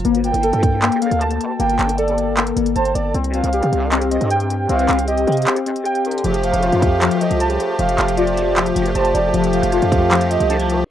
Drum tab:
HH |x-----x-----x-----x-----x-----x-----x-----------x-----x-----x-----x-----x-----x-----x-----------|x-----x-----x-----x-----x-----x-----x-----------x-----x-----x-----x-----x-----x-----x-----------|x-----x-----x-----x-----x-----x-----x-----------x-----x-----x-----x-----x-----x-----x-----------|x-----x-----x-----x-----x-----x-----x--x--x--x--x-----x-----x-----x-----x-----x-----x---x---x---|
CP |------------------------------------------------x-----------------------------------------------|------------x-----------------------------------x-----------------------------------------------|------------------------------------------------x-----------------------------------------------|------------x-----------------------------------x-----------------------------------------------|
BD |------------------------------------o-----------------------------------------------------------|------------------------------------------------------------------------------------------------|------------------------------------------------------------------------------------------------|------------------------------------------------------------------------------------------------|

HH |x-----x-----x-----x-----x-----x-----x-----------x-----x-----x-----x-----x-----x-----x-----------|x-----x-----x-----x-----x-----x-----x-----------x-----x-----x-----x-----x-----x-----x-----------|x-----x-----x-----x-----x-----x-----x-----------x-----x-----x-----x-----x-----x-----x-----------|
CP |------------------------------------------------x-----------------------------------------------|------------x-----------------------------------x-----------------------------------------------|------------------------------------------------x-----------------------------------------------|
BD |------------------------------------o-----------------------------------------------------------|------------------------------------------------------------------------------------------------|------------------------------------o-----------------------------------------------------------|